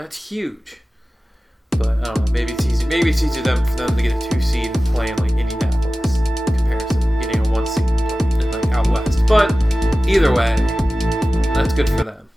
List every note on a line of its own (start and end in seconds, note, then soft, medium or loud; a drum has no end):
1.72 12.02 E4 medium
1.72 kick loud
1.72 closed hi-hat medium
1.84 closed hi-hat medium
2.05 closed hi-hat medium
2.16 kick loud
2.16 closed hi-hat medium
2.20 12.02 A4 medium
2.27 closed hi-hat medium
2.37 closed hi-hat soft
2.48 closed hi-hat medium
2.54 12.02 A5 medium
2.59 kick loud
2.59 closed hi-hat medium
2.70 closed hi-hat medium
2.80 closed hi-hat medium
2.91 closed hi-hat medium
3.02 kick loud
3.02 closed hi-hat medium
3.13 closed hi-hat medium
3.35 closed hi-hat medium
3.45 kick loud
3.45 closed hi-hat medium
3.56 closed hi-hat medium
3.78 closed hi-hat medium
3.88 kick loud
3.88 closed hi-hat medium
3.99 closed hi-hat medium
4.10 closed hi-hat soft
4.21 closed hi-hat medium
4.31 kick loud
4.31 closed hi-hat medium
4.42 closed hi-hat soft
4.53 closed hi-hat medium
4.64 closed hi-hat medium
4.74 kick loud
4.74 closed hi-hat medium
4.86 closed hi-hat medium
4.96 closed hi-hat soft
5.07 closed hi-hat medium
5.18 kick loud
5.18 closed hi-hat medium
5.29 closed hi-hat medium
5.50 closed hi-hat medium
5.61 kick loud
5.61 closed hi-hat medium
5.72 closed hi-hat medium
5.82 closed hi-hat soft
5.93 closed hi-hat medium
6.04 kick loud
6.04 closed hi-hat medium
6.15 closed hi-hat medium
6.26 closed hi-hat medium
6.37 closed hi-hat medium
6.47 kick loud
6.47 closed hi-hat medium
6.58 closed hi-hat medium
6.80 closed hi-hat medium
6.90 kick loud
6.90 closed hi-hat medium
7.01 closed hi-hat medium
7.23 closed hi-hat medium
7.33 kick loud
7.33 closed hi-hat medium
7.45 closed hi-hat medium
7.55 closed hi-hat soft
7.66 closed hi-hat soft
7.77 kick loud
7.77 closed hi-hat medium
7.88 closed hi-hat soft
7.98 closed hi-hat medium
8.09 closed hi-hat soft
8.20 kick loud
8.20 closed hi-hat medium
8.31 closed hi-hat medium
8.41 closed hi-hat soft
8.53 closed hi-hat soft
8.63 kick loud
8.63 closed hi-hat medium
8.74 closed hi-hat soft
8.85 8.94 A1 loud
8.85 open hi-hat loud
8.96 closed hi-hat soft
9.06 9.15 G1 loud
9.06 kick loud
9.06 closed hi-hat medium
9.17 9.26 A1 medium
9.17 closed hi-hat soft
9.28 9.37 A1 loud
9.28 open hi-hat loud
9.39 closed hi-hat soft
9.49 kick loud
9.49 closed hi-hat medium
9.60 9.69 A1 medium
9.60 closed hi-hat soft
9.71 open hi-hat loud
9.82 9.91 A1 medium
9.82 closed hi-hat soft
9.93 kick loud
9.93 closed hi-hat medium
10.04 closed hi-hat soft
10.14 10.23 G1 loud
10.14 open hi-hat loud
10.25 10.34 C2 medium
10.25 closed hi-hat soft
10.36 kick loud
10.36 closed hi-hat medium
10.47 closed hi-hat soft
10.57 10.66 A1 loud
10.57 open hi-hat loud
10.69 closed hi-hat soft
10.79 10.88 G1 loud
10.79 kick loud
10.79 closed hi-hat medium
10.90 10.98 A1 medium
10.90 closed hi-hat soft
11.00 11.10 A1 loud
11.00 open hi-hat loud
11.12 closed hi-hat soft
11.22 kick loud
11.22 closed hi-hat medium
11.33 11.42 A1 medium
11.33 closed hi-hat soft
11.44 open hi-hat loud
11.55 11.63 A1 medium
11.55 closed hi-hat soft
11.65 kick loud
11.65 closed hi-hat medium
11.76 closed hi-hat soft
11.87 11.96 G1 loud
11.87 open hi-hat medium
11.98 12.02 C2 medium
11.98 closed hi-hat soft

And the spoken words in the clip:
That's huge. But I don't know. Maybe it's easy. Maybe it's easier them for them to get a two seed and play in like Indianapolis compared to getting a one seed and playing in like out west. But either way, that's good for them.